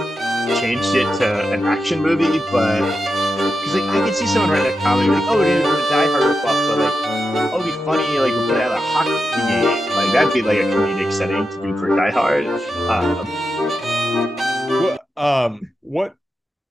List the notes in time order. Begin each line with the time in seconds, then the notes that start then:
Already playing: D#5
0.17 A#2 G5
0.48 D#4 G4 A#4 F5
0.72 G2 D5
1.03 D4 G4 A#4
1.18 D5
1.31 G2 C5
1.61 D4 G4 A#4
1.88 G2
2.20 D4 G4 A#4 D5
2.47 G2 F5
2.78 D4 G4 A#4 F5
3.05 G2 D5
3.37 D4 G4 A#4 D5
3.63 G2
3.94 D4 G4 A#4 C5
4.21 G2 A#4
4.51 D4 G4 A#4 C5
4.77 G2 A#4
5.06 D4 G4 A#4
5.32 D3 C5
5.63 D4 G4 A#4 D5
5.88 D3
6.19 D4 G4 A#4 G5
6.45 D3 D5
6.76 D4 F#4 A4 D5
7.03 A2 F#5
7.33 D4 F#4 A4 F#5
7.59 D#3 D5
7.90 D#4 G4 A#4 D5
8.16 A#2
8.48 D#4 G4 A#4 C5
8.74 D#3 A#4
9.05 D#4 G4 A#4 D#5
9.31 A#2 G5
9.62 D#4 G4 A#4 F5
9.88 G2 D5
10.18 D4 G4 A#4
10.30 D5
10.42 G2 C5
10.71 D4 G4 A#4
10.99 G2
11.30 D4 G4 A#4
11.56 G2
11.88 D4 G4 A#4
12.11 A#2 A#4
12.43 D4 F4 A#4 C5
12.69 F2 D5
13.00 D4 F4 A#4
13.23 D#3 A#4
13.57 A#3 D#4 G4
13.68 D5
13.80 A#2 D#5
14.13 A#3 D#4 G4
14.37 C3 G5
14.69 C4 E4 G4 D5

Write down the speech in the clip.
changed it to an action movie? But because like I could see someone writing a comedy, like, oh, we're gonna do a Die Hard ripoff, but like. Oh, it'd be funny, like we'll put it at a hockey game. Like that'd be like a comedic setting to do for Die Hard. Uh, what um what